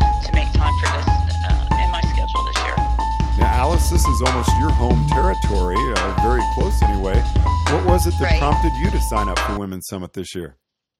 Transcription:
0.01 0.32 E1 loud
0.01 0.61 G#5 medium
0.01 kick loud
0.01 closed hi-hat medium
0.12 closed hi-hat medium
0.22 closed hi-hat medium
0.34 0.54 E1 loud
0.34 kick loud
0.34 closed hi-hat medium
0.44 closed hi-hat medium
0.55 1.05 E2 loud
0.55 kick loud
0.65 1.05 B5 medium
0.65 open hi-hat medium
0.86 clap loud
0.86 closed hi-hat medium
0.97 closed hi-hat medium
1.07 1.48 E2 loud
1.07 1.67 G#5 medium
1.07 kick medium
1.07 closed hi-hat medium
1.19 closed hi-hat medium
1.29 closed hi-hat medium
1.40 closed hi-hat medium
1.50 1.70 E1 loud
1.50 kick loud
1.50 closed hi-hat medium
1.61 closed hi-hat medium
1.71 2.02 A1 loud
1.71 2.31 A5 loud
1.71 kick loud
1.71 closed hi-hat medium
1.82 closed hi-hat medium
1.93 closed hi-hat medium
2.04 2.58 A1 loud
2.04 kick loud
2.04 closed hi-hat medium
2.14 closed hi-hat medium
2.35 2.75 C6 medium
2.35 closed hi-hat medium
2.56 2.69 C2 medium
2.56 clap loud
2.56 closed hi-hat medium
2.67 2.77 A1 loud
2.67 closed hi-hat medium
2.77 3.18 A1 loud
2.77 2.97 G#5 medium
2.77 kick medium
2.77 closed hi-hat medium
2.89 closed hi-hat medium
2.99 3.39 A5 medium
2.99 closed hi-hat medium
3.10 closed hi-hat medium
3.20 3.41 A1 loud
3.20 kick loud
3.20 closed hi-hat medium
3.32 closed hi-hat medium
3.41 3.73 D2 loud
3.41 4.02 A5 medium
3.41 kick loud
3.41 closed hi-hat medium
3.53 closed hi-hat medium
3.63 closed hi-hat medium
3.70 closed hi-hat medium
3.74 3.94 D2 loud
3.74 kick loud
3.74 closed hi-hat medium
3.84 closed hi-hat medium
3.95 4.46 D2 loud
3.95 kick loud
4.05 4.45 C6 medium
4.05 closed hi-hat medium
4.26 clap loud
4.26 closed hi-hat medium
4.38 closed hi-hat medium
4.48 4.68 F2 loud
4.48 5.08 A5 medium
4.48 kick medium
4.48 closed hi-hat medium
4.60 closed hi-hat medium
4.69 4.90 D2 loud
4.69 kick loud
4.69 closed hi-hat medium
4.81 closed hi-hat medium
4.90 5.11 D3 loud
4.90 kick loud
4.90 closed hi-hat medium
4.96 closed hi-hat medium
5.02 closed hi-hat medium
5.07 closed hi-hat medium
5.12 5.43 A1 loud
5.12 5.72 A5 loud
5.12 kick loud
5.12 closed hi-hat medium
5.23 closed hi-hat medium
5.33 closed hi-hat medium
5.44 5.98 A1 loud
5.44 kick loud
5.44 closed hi-hat medium
5.54 closed hi-hat medium
5.75 6.15 C6 medium
5.75 closed hi-hat medium
5.97 6.17 B1 loud
5.97 clap loud
5.97 closed hi-hat medium
6.08 closed hi-hat medium
6.18 6.52 A1 loud
6.18 6.37 G#5 medium
6.18 kick medium
6.18 closed hi-hat medium
6.30 closed hi-hat medium
6.39 6.79 A5 medium
6.39 closed hi-hat medium
6.51 6.60 C2 loud
6.51 closed hi-hat medium
6.61 6.81 A1 loud
6.61 kick medium
6.61 closed hi-hat medium
6.72 closed hi-hat medium
6.82 7.13 E1 loud
6.82 7.42 G#5 medium
6.82 kick loud
6.82 closed hi-hat medium
6.93 closed hi-hat medium
7.03 closed hi-hat medium
7.14 7.35 E1 loud
7.14 kick loud
7.14 closed hi-hat medium
7.24 closed hi-hat medium
7.36 7.86 E2 loud
7.36 kick loud
7.46 7.86 B5 medium
7.46 open hi-hat medium
7.67 clap loud
7.67 closed hi-hat medium
7.78 closed hi-hat medium
7.88 8.29 E2 loud
7.88 8.48 G#5 loud
7.88 kick loud
7.88 closed hi-hat medium
8.00 closed hi-hat medium
8.10 closed hi-hat medium
8.21 closed hi-hat medium
8.31 8.51 E1 loud
8.31 kick loud
8.31 closed hi-hat medium
8.42 closed hi-hat medium
8.52 8.83 A1 loud
8.52 9.12 A5 loud
8.52 kick loud
8.52 closed hi-hat medium
8.63 closed hi-hat medium
8.73 closed hi-hat medium
8.85 9.39 A1 loud
8.85 kick loud
8.85 closed hi-hat medium
8.95 closed hi-hat medium
9.16 9.56 C6 medium
9.16 closed hi-hat medium
9.37 9.50 C2 loud
9.37 clap loud
9.37 closed hi-hat medium
9.48 9.57 A1 loud
9.48 closed hi-hat medium

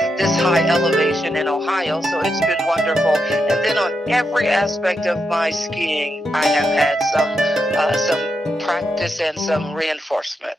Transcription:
0.00 0.15 A3 medium
0.00 0.18 C4 medium
0.00 0.18 F#4 medium
0.00 0.37 E5 loud
0.20 0.71 A2 medium
0.20 0.75 E3 medium
0.20 0.55 G3 medium
0.20 1.85 C#4 medium
0.20 1.09 G4 medium
0.39 0.56 C5 medium
0.56 2.21 G3 medium
0.56 0.74 E5 medium
0.75 1.26 E3 medium
0.75 0.92 C5 loud
0.93 1.22 A4 loud
1.11 2.38 G4 medium
1.31 1.81 E2 medium
1.86 2.36 E3 medium
1.86 2.38 C#4 medium
2.04 2.21 A5 loud
2.22 2.41 G3 medium
2.22 2.41 G5 medium
2.39 2.91 E2 medium
2.39 2.59 E5 medium
2.59 2.76 G5 medium
2.76 4.40 G#3 medium
2.76 2.95 E5 medium
2.95 3.46 E3 medium
2.95 3.13 D5 loud
3.15 3.32 C5 loud
3.30 5.51 G#4 medium
3.30 3.49 D5 medium
3.49 4.01 B2 medium
3.49 3.68 C5 medium
3.69 4.76 B4 medium
4.06 4.57 E3 medium
4.06 4.64 D4 medium
4.40 4.96 G#3 medium
4.61 5.12 E2 medium
4.97 6.58 G#3 medium
5.15 5.67 E3 medium
5.51 6.79 G#4 medium
5.70 6.21 B2 medium
6.25 6.77 E3 medium
6.25 6.42 B3 medium
6.42 6.80 D4 medium
6.42 6.62 G5 medium
6.59 6.78 G#3 medium
6.64 6.81 G5 medium
6.80 7.31 E2 medium
6.80 6.99 E5 medium
7.01 7.18 G5 medium
7.15 8.80 G#3 medium
7.15 7.36 E5 medium
7.35 7.86 E3 medium
7.35 7.55 D5 medium
7.56 7.73 C5 medium
7.70 8.99 G#4 medium
7.70 7.91 D5 medium
7.89 8.41 B2 medium
7.94 8.10 C5 loud
8.12 9.18 B4 loud
8.45 8.97 E3 medium
8.45 8.99 D4 medium
8.81 8.99 G#3 medium
9.01 9.52 A2 medium
9.37 9.81 G3 medium
9.56 9.81 E3 medium

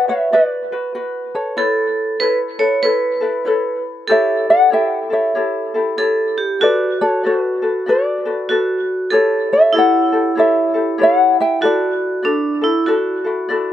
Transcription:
0.00 0.10 F#4 medium
0.00 1.65 B4 loud
0.08 0.32 F#4 soft
0.08 0.32 B4 soft
0.08 0.32 C#5 medium
0.08 0.31 C#5 medium
0.08 0.33 E5 medium
0.32 0.71 F#4 medium
0.32 0.71 B4 medium
0.32 1.30 B4 medium
0.32 0.71 D5 medium
0.32 1.30 D5 medium
0.72 0.94 F#4 soft
0.72 0.94 B4 medium
0.95 1.58 F#4 medium
0.95 1.56 B4 medium
1.35 2.17 A4 medium
1.35 2.17 C#5 medium
1.57 2.20 E4 medium
1.57 2.22 A4 medium
1.57 2.21 A4 medium
1.57 2.20 B4 medium
1.57 2.19 C#5 medium
2.20 2.59 E4 medium
2.20 2.58 A4 medium
2.20 2.37 B4 medium
2.20 2.59 B4 medium
2.20 2.58 C#5 medium
2.59 2.82 E4 soft
2.59 2.82 A4 medium
2.59 2.83 B4 medium
2.59 2.82 C#5 medium
2.82 3.21 E4 medium
2.82 3.19 A4 medium
2.82 3.80 B4 medium
2.82 3.21 B4 medium
2.82 3.20 C#5 medium
3.21 3.44 E4 soft
3.21 3.44 A4 medium
3.21 3.45 B4 medium
3.45 4.09 E4 medium
3.45 4.09 A4 medium
3.45 4.08 B4 medium
3.45 4.09 C#5 medium
4.08 4.71 E4 medium
4.08 4.70 G4 medium
4.08 5.97 A4 loud
4.08 4.72 A4 medium
4.08 4.46 C#5 medium
4.12 4.50 E5 medium
4.50 4.71 D5 medium
4.50 4.73 F#5 medium
4.70 5.10 E4 medium
4.70 5.10 G4 medium
4.70 5.09 A4 medium
4.70 5.10 C#5 medium
4.70 5.08 E5 medium
4.70 5.08 G5 medium
5.10 5.35 E4 soft
5.10 5.34 G4 soft
5.10 5.34 A4 soft
5.10 6.33 C#5 medium
5.10 6.33 E5 medium
5.35 5.74 E4 medium
5.35 5.73 G4 medium
5.35 5.73 A4 medium
5.35 5.73 C#5 medium
5.74 5.97 E4 medium
5.74 5.97 G4 soft
5.74 5.98 A4 medium
5.97 6.60 E4 medium
5.97 6.60 G4 medium
5.97 6.37 A4 loud
5.97 6.61 A4 medium
5.97 6.60 C#5 medium
6.38 6.62 G4 medium
6.60 7.23 F#4 medium
6.60 8.45 F#4 medium
6.60 7.25 A4 medium
6.60 7.23 B4 medium
6.60 6.97 B4 medium
6.60 7.01 D5 medium
7.01 7.23 A4 medium
7.01 7.22 C#5 loud
7.23 7.62 F#4 medium
7.23 7.84 F#4 medium
7.23 7.61 A4 medium
7.23 7.62 B4 medium
7.23 7.89 B4 medium
7.23 7.62 D5 medium
7.62 7.86 F#4 soft
7.62 7.86 A4 medium
7.62 7.86 B4 soft
7.86 8.25 F#4 medium
7.86 8.24 A4 medium
7.86 8.25 B4 medium
7.86 8.24 D5 medium
7.86 8.85 D5 medium
7.90 8.85 B4 medium
8.25 8.49 F#4 medium
8.25 8.49 A4 medium
8.25 8.49 B4 medium
8.49 9.08 F#4 medium
8.49 9.11 F#4 medium
8.49 9.12 A4 medium
8.49 9.12 B4 medium
8.49 9.11 D5 medium
9.10 9.74 E4 medium
9.10 9.72 G4 medium
9.10 9.75 A4 medium
9.10 9.74 A4 medium
9.10 9.48 A4 medium
9.10 9.72 C#5 medium
9.10 9.52 C#5 medium
9.53 9.74 C#5 medium
9.53 9.74 E5 medium
9.73 11.67 E4 medium
9.73 10.12 E4 medium
9.73 10.12 G4 medium
9.73 10.11 A4 medium
9.73 10.12 C#5 medium
9.78 10.35 C#5 medium
9.78 10.39 F#5 medium
10.12 10.36 E4 soft
10.12 10.35 G4 soft
10.12 10.36 A4 medium
10.35 10.74 E4 medium
10.35 10.75 G4 medium
10.35 10.73 A4 medium
10.35 10.74 C#5 medium
10.35 10.96 C#5 medium
10.39 11.03 E5 loud
10.74 10.98 E4 medium
10.74 10.97 G4 soft
10.74 10.98 A4 medium
10.98 11.61 E4 medium
10.98 11.61 G4 medium
10.98 11.62 A4 medium
10.98 11.61 C#5 medium
10.98 11.36 C#5 medium
11.03 11.41 F#5 loud
11.40 11.62 E5 medium
11.40 11.63 G5 loud
11.61 12.24 E4 medium
11.61 12.22 F#4 medium
11.61 12.27 F#4 medium
11.61 12.24 A4 medium
11.61 13.47 A4 medium
11.61 12.22 D5 medium
11.65 13.48 D5 medium
12.23 12.61 D4 medium
12.23 12.62 E4 medium
12.23 12.62 F#4 medium
12.23 12.60 A4 medium
12.23 12.62 D5 medium
12.61 12.87 E4 medium
12.61 12.86 E4 medium
12.61 12.86 F#4 soft
12.61 12.86 A4 medium
12.86 13.25 E4 medium
12.86 13.72 F#4 medium
12.86 13.25 F#4 medium
12.86 13.23 A4 medium
12.86 13.25 D5 medium
13.24 13.49 E4 medium
13.24 13.48 F#4 medium
13.24 13.49 A4 medium
13.49 13.72 E4 medium
13.49 13.72 F#4 medium
13.49 13.72 A4 medium
13.49 13.72 D5 medium

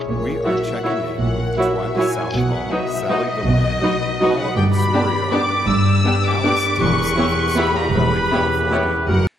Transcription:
0.00 0.10 B3 soft
0.00 1.57 E4 soft
0.00 0.10 G#4 soft
0.00 0.10 B4 soft
0.00 0.25 C#5 soft
0.09 0.38 A#1 medium
0.09 1.19 A#2 soft
0.09 0.38 A#2 medium
0.09 0.43 C#5 medium
0.26 0.64 C#5 soft
0.45 0.53 F#3 soft
0.45 0.53 E4 soft
0.45 0.59 F#4 soft
0.45 0.54 F#4 soft
0.45 0.83 F#4 soft
0.45 0.54 C#5 soft
0.45 0.60 E5 soft
0.45 0.74 E5 medium
0.65 1.02 C#5 soft
0.75 0.85 F#5 medium
0.83 0.91 F#3 soft
0.83 0.92 E4 soft
0.83 0.97 F#4 soft
0.83 1.38 F#4 soft
0.83 0.93 F#4 soft
0.83 0.93 C#5 soft
0.83 0.98 E5 soft
0.83 1.20 E5 medium
1.03 1.77 C#5 soft
1.20 1.50 A#1 medium
1.20 2.36 A#2 soft
1.20 1.50 A#2 medium
1.20 1.57 F#5 medium
1.39 1.97 F#4 soft
1.57 1.66 F#3 soft
1.57 1.66 E4 soft
1.57 2.36 E4 soft
1.57 1.72 F#4 soft
1.57 1.67 F#4 soft
1.57 1.67 C#5 soft
1.57 1.72 E5 soft
1.57 1.98 E5 medium
1.78 2.16 C#5 soft
1.97 2.05 F#3 soft
1.97 2.05 E4 soft
1.97 2.11 F#4 soft
1.97 2.70 F#4 soft
1.97 2.07 F#4 soft
1.97 2.07 C#5 soft
1.97 2.11 E5 soft
1.97 2.35 G#5 medium
2.17 2.36 C#5 soft
2.35 2.64 B1 medium
2.35 3.45 B2 medium
2.35 2.64 B2 medium
2.35 2.71 F#5 medium
2.52 2.90 B4 soft
2.70 2.79 F#3 soft
2.70 2.79 D#4 soft
2.70 2.85 F#4 soft
2.70 2.79 F#4 soft
2.70 3.09 F#4 soft
2.70 2.80 B4 soft
2.70 2.86 D#5 soft
2.70 3.10 E5 medium
2.91 3.27 B4 soft
3.09 3.17 F#3 medium
3.09 3.17 D#4 soft
3.09 3.23 F#4 soft
3.09 3.63 F#4 soft
3.09 3.18 F#4 medium
3.09 3.18 B4 soft
3.09 3.23 D#5 soft
3.09 4.39 D#5 medium
3.29 4.00 B4 soft
3.46 3.75 B1 medium
3.46 4.58 B2 medium
3.46 3.75 B2 medium
3.64 4.20 F#4 soft
3.82 3.90 F#3 soft
3.82 3.90 D#4 soft
3.82 4.58 D#4 soft
3.82 3.96 F#4 soft
3.82 3.92 F#4 soft
3.82 3.91 B4 soft
3.82 3.96 D#5 medium
4.02 4.38 B4 soft
4.20 4.29 F#3 soft
4.20 4.29 D#4 soft
4.20 4.33 F#4 soft
4.20 4.58 F#4 soft
4.20 4.30 F#4 medium
4.20 4.30 B4 medium
4.20 4.33 D#5 soft
4.39 4.73 B4 soft
4.39 4.57 F#5 medium
4.56 4.85 G1 medium
4.56 5.66 G2 medium
4.56 4.85 G2 medium
4.56 6.77 G4 medium
4.56 6.76 D5 medium
4.56 4.63 G5 medium
4.73 5.11 B4 soft
4.73 5.30 B5 medium
4.93 5.01 B3 soft
4.93 5.01 D4 soft
4.93 5.30 G4 medium
4.93 5.02 G4 soft
4.93 5.02 D5 medium
5.13 5.49 B4 soft
5.32 5.40 B3 medium
5.32 5.40 D4 medium
5.32 5.84 G4 medium
5.32 5.40 G4 medium
5.32 5.40 D5 medium
5.32 5.67 D6 medium
5.50 6.23 B4 medium
5.67 5.96 G1 medium
5.67 5.96 G2 medium
5.67 6.82 G2 medium
5.67 6.24 E6 medium
5.85 6.43 G4 medium
6.05 6.13 B3 soft
6.05 6.13 D4 soft
6.05 6.82 D4 medium
6.05 6.13 G4 medium
6.05 6.13 D5 soft
6.24 6.61 B4 soft
6.24 6.81 D6 medium
6.43 6.51 B3 medium
6.43 6.51 D4 medium
6.43 7.17 G4 soft
6.43 6.53 G4 medium
6.43 6.52 D5 medium
6.63 6.98 B4 medium
6.80 7.10 E1 medium
6.80 7.10 E2 medium
6.80 7.94 E2 medium
6.80 9.09 G4 medium
6.80 9.04 B4 medium
6.80 7.56 C#6 medium
6.99 7.37 B4 soft
7.17 7.26 B3 soft
7.17 7.25 E4 soft
7.17 7.26 G4 soft
7.17 7.56 G4 soft
7.17 7.26 C#5 soft
7.38 7.75 B4 soft
7.56 7.64 B3 medium
7.56 7.64 E4 soft
7.56 8.12 G4 soft
7.56 7.66 G4 medium
7.56 7.66 C#5 medium
7.56 7.77 B5 medium
7.76 8.51 B4 medium
7.76 7.94 A#5 medium
7.94 8.24 E1 medium
7.94 8.24 E2 medium
7.94 9.10 E2 medium
7.94 8.72 B5 medium
8.13 8.70 G4 soft
8.31 8.39 B3 soft
8.31 9.27 C#4 medium
8.31 8.40 E4 soft
8.31 8.41 G4 soft
8.31 8.41 C#5 soft
8.52 8.89 B4 soft
8.71 8.79 B3 soft
8.71 8.79 E4 soft
8.71 9.10 G4 soft
8.71 8.80 G4 soft
8.71 8.81 C#5 medium
8.90 9.10 B4 soft
9.08 9.27 F#1 medium
9.08 9.27 F#2 soft
9.08 9.27 F#2 medium
9.08 9.27 F#4 soft
9.08 9.27 A#4 medium
9.08 9.27 F#5 medium

